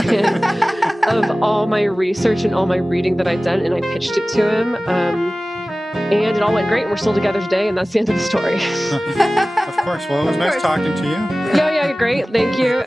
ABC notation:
X:1
M:4/4
L:1/16
Q:"Swing 16ths" 1/4=112
K:Db
V:1 name="Trumpet"
z16 | z12 c2 B2 | B4 A2 F4 E2 E2 F2 | A2 E2 F6 z2 c2 B2 |
B4 A2 F4 E2 E2 F2 | B2 F2 G6 z2 c2 B2 |]
V:2 name="Steel-string acoustic guitar" clef=bass
[D,F,B,FA]4 [D,F,]2 z2 [D,F,B,FA]6 [D,F,]2 | [F,,C,F,A,FA]8 [F,,C,F,A,FA]6 [D,F,]2 | [D,F,B,FA]2 D, [D,F,] [D,F,B,FA]2 [D,F,]2 z [D,F,] [D,F,]2 [D,F,B,FA]3 [D,F,] | [F,,C,F,A,CF]2 [F,,C,F,] [F,,C,F,] [F,,C,F,A,CF]2 [F,,C,]2 z [F,,C,F,] [F,,C,F,]2 [F,,C,F,A,CF] [F,,C,F,] [D,F,B,FA]2- |
[D,F,B,FA]2 D, [D,F,] [D,F,B,FA]2 [D,F,]2 z [D,F,] [D,F,]2 [D,F,B,FA] D,2 [D,F,] | [G,,D,G,B,DG]2 [G,,D,] [G,,D,G,] [G,,D,G,B,DG] [G,,D,] [G,,D,G,]2 z [G,,D,G,] [G,,D,G,]2 [G,,D,G,B,DG] [G,,D,G,]2 G,, |]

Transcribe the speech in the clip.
and of all my research and all my reading that I'd done, and I pitched it to him. Um, and it all went great, and we're still together today, and that's the end of the story. of course. Well, it was nice course. talking to you. Yeah, yeah, great. Thank you.